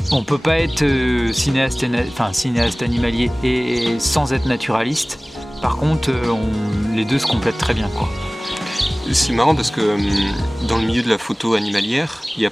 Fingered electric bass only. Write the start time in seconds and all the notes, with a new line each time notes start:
0.00 F#2
0.59 A#1
0.78 F#1
0.89 B1
1.67 A#1
1.97 B1
2.37 muted fingered electric bass stroke
2.57 C#2
2.86 B1
2.97 F#1
3.16 F1
3.26 A#1
3.75 muted fingered electric bass stroke
4.05 C#2
4.35 C#2
5.64 C#2
6.42 C#2
6.73 D#2
7.13 muted fingered electric bass stroke
7.32 F2
7.61 C#2
7.72 F#1
7.91 C#2
8.02 F#1
8.51 muted fingered electric bass stroke
8.80 F#1
9.10 C#2
9.20 B1
9.50 B2
10.10 B1
10.29 G#1
10.39 C#2